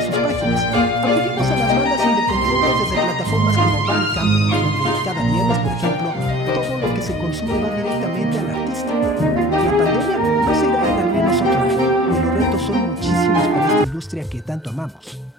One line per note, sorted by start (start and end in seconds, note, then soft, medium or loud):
0.12 0.21 A#3 soft
0.12 0.21 F4 medium
0.12 0.20 G#4 medium
0.12 0.20 D5 soft
0.12 0.43 D5 medium
0.43 0.69 A#1 medium
0.43 0.69 A#2 medium
0.43 0.75 G5 medium
0.74 0.82 A#3 soft
0.74 0.83 F4 medium
0.74 0.82 G#4 soft
0.74 0.82 D5 medium
0.74 1.37 F5 medium
1.06 1.14 A#3 soft
1.06 1.14 F4 soft
1.06 1.15 G#4 medium
1.06 1.15 D5 medium
1.37 1.63 C2 medium
1.37 1.63 C3 medium
1.37 1.85 G5 medium
1.68 1.78 A#3 soft
1.68 1.77 D#4 soft
1.68 1.76 G4 medium
1.68 1.76 D#5 medium
1.83 1.99 A#5 medium
1.99 2.10 A#3 medium
1.99 2.10 D#4 medium
1.99 2.07 G4 soft
1.99 2.08 D#5 medium
1.99 2.31 A#5 medium
2.30 2.57 C2 medium
2.30 2.57 C3 medium
2.30 2.95 C6 medium
2.62 2.71 A#3 soft
2.62 2.70 D#4 soft
2.62 2.71 G4 soft
2.62 2.70 D#5 soft
2.95 3.03 A#3 soft
2.95 3.04 D#4 soft
2.95 3.04 G4 soft
2.95 3.04 D#5 soft
2.95 3.26 A#5 medium
3.26 3.52 G#1 medium
3.26 3.52 G#2 medium
3.26 3.88 C6 medium
3.57 3.65 G#3 soft
3.57 3.66 D#4 soft
3.57 3.65 F4 soft
3.57 3.65 F5 soft
3.89 3.98 G#3 soft
3.89 3.98 D#4 soft
3.89 3.97 F4 soft
3.89 3.97 F5 soft
3.89 4.20 F6 medium
4.20 4.47 G#1 medium
4.20 4.47 G#2 medium
4.20 4.52 D#6 medium
4.51 4.60 G#3 soft
4.51 4.60 D#4 soft
4.51 4.59 F4 soft
4.51 4.59 F5 soft
4.51 5.17 C6 medium
4.85 4.94 G#3 soft
4.85 4.94 D#4 soft
4.85 4.93 F4 soft
4.85 4.93 F5 soft
5.17 5.44 A#1 medium
5.17 5.44 A#2 medium
5.17 5.65 A#5 medium
5.50 5.58 F3 soft
5.50 5.58 D4 soft
5.50 5.58 A#4 soft
5.50 5.58 F5 soft
5.66 5.83 G#5 medium
5.82 5.92 F3 soft
5.82 5.92 D4 soft
5.82 5.91 A#4 soft
5.82 5.91 F5 soft
5.82 6.14 G5 medium
6.15 6.41 C2 soft
6.15 6.41 C3 soft
6.15 6.30 F5 medium
6.30 6.81 D#5 medium
6.46 6.54 D#3 soft
6.46 6.55 D#4 soft
6.46 6.56 G4 soft
6.46 6.56 C5 soft
6.81 7.09 A#1 soft
6.81 7.09 A#2 soft
6.81 6.90 A#3 soft
6.81 6.90 F4 soft
6.81 6.91 G#4 soft
6.81 6.91 B4 soft
6.81 7.14 D5 soft
7.15 7.43 D#2 soft
7.15 7.43 D#3 soft
7.15 8.84 D#5 soft
7.49 7.66 A#3 soft
7.49 7.57 G4 soft
7.49 7.57 A#4 soft
7.67 7.85 G#3 soft
7.85 8.02 A#3 soft
7.85 7.94 G4 soft
7.85 7.95 A#4 soft
8.02 8.18 C4 soft
8.18 8.46 D#2 soft
8.18 8.46 D#3 soft
8.18 8.35 A#3 soft
8.36 8.52 G3 soft
8.52 8.70 A#3 soft
8.52 8.62 G4 soft
8.52 8.62 A#4 soft
8.70 8.87 C4 soft
8.87 9.04 A#3 soft
8.87 9.18 D4 soft
8.87 8.97 G4 soft
8.87 8.96 A#4 soft
8.87 9.18 D5 soft
9.05 9.20 G#3 soft
9.20 9.47 D#2 medium
9.20 9.66 D#3 medium
9.20 10.19 C4 medium
9.20 9.26 D#4 medium
9.20 9.37 D#5 medium
9.36 9.42 F4 medium
9.36 9.51 F5 medium
9.51 9.65 A#3 soft
9.51 9.65 D#4 soft
9.51 9.61 D#4 soft
9.51 9.69 G4 medium
9.51 9.61 D#5 soft
9.51 9.71 G5 medium
9.51 9.60 A#5 soft
9.69 9.86 G#4 medium
9.69 9.85 G#5 medium
9.85 9.99 A#3 soft
9.85 9.95 D#4 soft
9.85 9.98 D#4 soft
9.85 10.17 G4 medium
9.85 9.93 D#5 soft
9.85 10.16 G5 soft
9.85 9.95 A#5 soft
10.17 10.43 D#2 medium
10.17 10.84 A#3 soft
10.17 10.49 A#4 medium
10.17 10.51 A#5 medium
10.47 10.59 A#3 soft
10.47 10.60 D#4 soft
10.47 10.57 D#4 soft
10.47 10.82 G4 medium
10.47 10.56 D#5 soft
10.47 10.84 G5 medium
10.47 10.58 A#5 soft
10.81 11.13 G3 soft
10.81 10.93 A#3 soft
10.81 10.93 D#4 soft
10.81 10.90 D#4 soft
10.81 11.13 F4 medium
10.81 10.91 D#5 soft
10.81 11.15 F5 medium
10.81 10.90 A#5 soft
11.13 11.39 E2 medium
11.13 11.45 C4 medium
11.13 11.28 E4 medium
11.13 11.28 E5 medium
11.29 11.45 F4 medium
11.29 11.35 F5 medium
11.44 11.79 A#3 medium
11.44 11.56 A#3 soft
11.44 11.56 C4 soft
11.44 11.53 C4 soft
11.44 11.77 G4 medium
11.44 11.77 G5 medium
11.44 11.53 G5 soft
11.44 11.53 A#5 soft
11.76 11.88 A#3 soft
11.76 11.88 C4 soft
11.76 12.42 C4 medium
11.76 11.86 C4 soft
11.76 12.09 G4 medium
11.76 12.08 G5 medium
11.76 11.86 G5 soft
11.76 11.86 A#5 soft
12.09 12.35 E2 medium
12.09 12.57 C4 medium
12.09 12.56 C5 medium
12.39 12.51 A#3 soft
12.39 12.51 C4 soft
12.39 12.49 C4 soft
12.39 12.74 E4 medium
12.39 12.48 G5 soft
12.39 12.50 A#5 soft
12.72 12.84 A#3 soft
12.72 13.03 C4 medium
12.72 12.84 C4 soft
12.72 12.81 C4 soft
12.72 12.80 G5 soft
12.72 12.81 A#5 soft
13.03 13.30 F2 medium
13.03 13.66 D4 medium
13.03 13.48 F4 medium
13.03 13.53 F5 medium
13.34 13.47 G#3 soft
13.34 13.46 D#4 soft
13.34 13.44 D#4 soft
13.34 13.42 G#5 soft
13.34 13.43 C6 soft
13.52 13.68 G4 medium
13.52 13.69 G5 medium
13.67 13.79 G#3 soft
13.67 13.84 C4 medium
13.67 13.78 D#4 soft
13.67 13.76 D#4 soft
13.67 13.84 G#4 medium
13.67 13.84 G#5 medium
13.67 13.76 G#5 soft
13.67 13.75 C6 soft